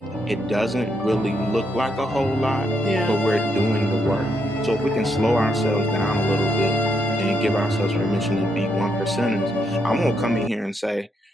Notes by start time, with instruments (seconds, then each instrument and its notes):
Already playing: grand piano C2 G2 G4 C5 E5 G5 E6, cello E3
0.00 grand piano C4
0.13 grand piano B1, cello G3, violin D5
0.26 grand piano B2
0.39 grand piano D4
0.51 grand piano G4
0.63 grand piano D5
0.75 grand piano G4
0.88 grand piano G5
1.00 grand piano D6
1.12 grand piano C2, violin E5
1.24 grand piano G2
1.37 grand piano E4
1.49 grand piano G4
1.61 grand piano C5
1.74 grand piano E5
1.86 grand piano G5
1.99 grand piano C6
2.10 grand piano D2, cello A3, violin F5
2.23 grand piano A2
2.36 grand piano D4
2.48 grand piano F4
2.59 grand piano A4
2.71 grand piano D5
2.84 grand piano F5
2.96 grand piano A5
3.08 grand piano F5
3.21 grand piano D5
3.32 grand piano F4
3.44 grand piano D4
3.57 grand piano A2
3.70 grand piano D4
3.81 grand piano A2
3.94 grand piano D4
4.06 grand piano C#2, violin E5
4.18 grand piano C#3
4.31 grand piano E4
4.43 grand piano C#3
4.56 grand piano A4
4.67 grand piano E5
4.79 grand piano A4
4.91 grand piano A5
5.03 grand piano D2, violin F5
5.15 grand piano A2
5.27 grand piano D4
5.39 grand piano F4
5.52 grand piano A4
5.64 grand piano D5
5.77 grand piano F5
5.88 grand piano A5
6.01 grand piano D2, cello A3
6.13 grand piano A2
6.26 grand piano D4
6.38 grand piano F4
6.50 grand piano A4
6.62 grand piano D5
6.74 grand piano F5
6.86 grand piano A5
6.99 grand piano F5
7.11 grand piano D5
7.23 grand piano F4
7.35 grand piano D4
7.47 grand piano A2
7.59 grand piano D4
7.71 grand piano A2
7.84 grand piano D4
7.95 grand piano A#1, cello G3, violin D5
8.07 grand piano A#2
8.20 grand piano D4
8.31 grand piano G4
8.44 grand piano A#4
8.55 grand piano D5
8.68 grand piano G5
8.81 grand piano A#5
8.93 grand piano G5
9.05 grand piano D5
9.18 grand piano G4
9.31 grand piano D4
9.42 grand piano A#2
9.54 grand piano D4
9.67 grand piano A#2
9.80 grand piano D4
9.92 grand piano B1, cello G#3
10.04 grand piano B2
10.16 grand piano D4
10.28 grand piano F4
10.41 grand piano G#4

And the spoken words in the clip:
It doesn't really look like a whole lot, Yeah. but we're doing the work. So if we can slow ourselves down a little bit and give ourselves permission to be one percenters, I won't come in here and say,